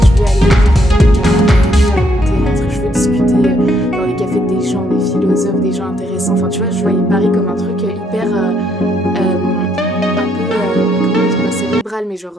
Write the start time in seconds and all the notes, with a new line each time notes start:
Already playing: G#4 A#4 F5 G#5 A#5
0.02 F#1, kick, closed hi-hat
0.17 closed hi-hat
0.27 open hi-hat
0.41 F#3 A#3 C#4 F4 G#4, muted conga, high conga, low conga
0.51 kick, clap, closed hi-hat
0.65 C#2, closed hi-hat, muted conga
0.76 kick, open hi-hat
0.90 F#1 G#4, closed hi-hat
1.00 F#3 A#3 C#4 F4 G#4, kick, closed hi-hat
1.15 closed hi-hat
1.24 F#3 A#3 C#4 F4 G#4, clap, open hi-hat, low conga
1.38 F#3 A#3 C#4 F4 G#4, closed hi-hat, high conga
1.49 kick, clap, closed hi-hat
1.63 F#3 A#3 C#4 F4 G#4, closed hi-hat
1.73 C#2 G#4, open hi-hat
1.88 closed hi-hat
1.97 B3 C#4 F#4 G#4 B4 D#5, impact
2.16 F#3 C#5
2.22 D#4
2.36 F#3 B3 C#4 D#4 G#4
2.46 C#4
2.95 F#3 B3 C#4 D#4 G#4
3.19 F#3 B3 C#4 D#4 G#4
3.34 F#3 B3 C#4 D#4 G#4
3.44 C#4
3.58 F#3 B3 C#4 D#4 G#4
3.68 D#4
3.93 F#4
4.31 F#3 B3 C#4 D#4 G#4
4.90 F#3 B3 C#4 D#4 G#4
5.14 F#3 B3 C#4 D#4 G#4
5.29 F#3 B3 C#4 D#4 G#4
5.53 F#3 B3 C#4 D#4 G#4
5.63 F#3 A#3 F5
6.26 F#3 A#3 C#4 F4 G#4
6.41 G#5
6.85 F#3 A#3 C#4 F4 G#4
7.09 F#3 A#3 C#4 F4 G#4
7.24 F#3 A#3 C#4 F4 G#4
7.48 F#3 A#3 C#4 F4 G#4
7.58 D#5
8.21 F#3 A#3 C#4 F4 G#4
8.80 F#3 A#3 C#4 F4 G#4
9.04 F#3 A#3 C#4 F4 G#4
9.19 F#3 A#3 C#4 F4 G#4
9.43 F#3 A#3 C#4 F4 G#4
9.78 B3 D#4 C#5 D#5 C#6
10.02 D#5
10.16 F#3 B3 C#4 D#4 G#4 D#5
10.51 A#4
10.75 F#3 B3 C#4 D#4 G#4
11.00 F#3 B3 C#4 D#4 G#4
11.14 F#3 B3 C#4 D#4 G#4 A#4
11.39 F#3 B3 C#4 D#4 G#4
11.73 A#4